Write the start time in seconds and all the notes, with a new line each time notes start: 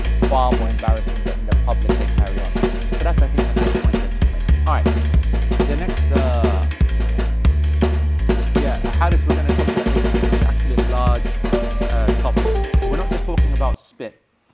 0.04 A1, ride
0.22 snare, ride
0.32 snare
0.41 ride
0.51 snare, ride
0.60 snare
0.70 ride
0.79 ride
0.88 kick
0.97 E1, ride
1.07 snare
1.16 ride
1.26 snare
1.51 A1, kick, ride
1.71 ride
1.81 ride
1.89 snare, ride
2.00 snare
2.08 ride
2.18 kick
2.26 E1, ride
2.37 snare
2.45 ride
2.55 snare
2.63 snare, ride
2.73 snare
2.81 E1, ride
2.92 snare
3.00 A1, ride
3.18 kick, ride
3.38 snare, ride
3.56 snare, ride
3.61 snare, ride
3.66 snare, ride
3.75 snare, ride
3.84 kick
3.93 E1, snare, ride
4.11 ride
4.21 kick, ride
4.30 E1
4.40 ride
4.48 D2, kick, ride
4.66 ride
4.76 ride
4.86 snare, ride
4.96 snare
5.05 ride
5.14 kick
5.23 A1, ride
5.33 snare
5.42 ride
5.51 snare
5.60 snare, ride
5.70 snare
5.78 D1, ride
5.88 snare
5.97 D2, ride
6.15 snare, ride
6.25 snare
6.34 ride
6.44 snare, ride
6.52 snare
6.63 ride
6.71 ride
6.81 kick
6.89 A1, ride
6.99 snare
7.09 ride
7.18 snare
7.45 D2, kick, ride
7.64 ride
7.73 ride
7.81 snare, ride
7.92 snare
8.19 A1, ride
8.29 snare, ride
8.37 snare
8.46 ride
8.55 snare, ride
8.66 snare
8.74 D1, ride
8.84 snare
8.93 D2, ride
9.12 kick, ride
9.30 snare, ride
9.48 snare, ride
9.58 snare, ride
9.67 snare, ride
9.77 snare, ride
9.85 A1, snare, ride
9.95 snare, ride
10.04 snare, ride
10.14 snare, ride
10.23 A1, snare, ride
10.32 snare, ride
10.42 A1, kick, ride
10.59 ride
10.70 ride
10.78 snare, ride
10.89 snare
10.97 ride
11.07 kick
11.15 E1, ride
11.25 snare
11.34 ride
11.44 snare
11.52 D5, snare, ride
11.62 snare
11.71 E1, ride
11.81 snare
11.89 A1, ride
12.08 snare, ride
12.18 snare
12.27 ride
12.36 snare, ride
12.45 A4, snare
12.55 G4, ride
12.64 ride
12.74 kick
12.82 E1 G4, ride
12.92 snare
13.00 ride
13.11 snare
13.38 A1, kick, ride
13.55 ride
13.66 ride